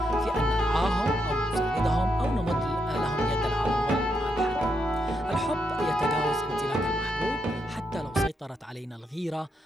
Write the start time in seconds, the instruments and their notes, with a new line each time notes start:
Already playing: upright bass A1, kamancheh E4, santur E4 F#4 G#4
0.10 santur G#4, frame drum
0.34 upright bass A1, kamancheh A4, santur A4, frame drum
0.59 kamancheh G#4, santur G#4
0.82 kamancheh G#4, santur G#4, frame drum
1.06 upright bass A1, santur A4, kamancheh A4, frame drum
1.31 kamancheh G#4, santur G#4
1.47 kamancheh G#4
1.53 kamancheh F#4, santur F#4, frame drum
1.77 upright bass A1, santur E4, kamancheh E4, frame drum
2.24 frame drum
2.47 upright bass A1, kamancheh E4, santur E4, frame drum
2.95 kamancheh G#4, santur G#4, frame drum
3.18 upright bass A1, kamancheh A4, santur A4, frame drum
3.42 kamancheh G#4, santur G#4
3.65 kamancheh G#4, santur G#4, frame drum
3.89 upright bass A1, kamancheh A4, santur A4, frame drum
4.12 kamancheh G#4, santur G#4
4.36 kamancheh F#4, santur F#4, frame drum
4.55 santur D4
4.59 upright bass A1, kamancheh E4, santur E4, frame drum
5.08 frame drum
5.24 kamancheh F#4
5.30 upright bass A1, kamancheh E4, santur E4, frame drum
5.53 kamancheh F#4
5.78 kamancheh G#4, santur G#4, frame drum
6.01 upright bass A1, kamancheh A4, santur A4, frame drum
6.20 santur A4
6.24 kamancheh G#4, santur G#4
6.48 kamancheh G#4, santur G#4, frame drum
6.71 upright bass A1, kamancheh A4, santur A4, frame drum
7.21 frame drum
7.44 upright bass A1, frame drum
7.92 frame drum
8.16 upright bass A1, kamancheh G4, santur G4, frame drum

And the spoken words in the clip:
في أن نرعاهم أو نساندهم أو نمد لهم يد العون والحنان. الحب يتجاوز امتلاك المحبوب حتى لو سيطرت علينا الغيرة.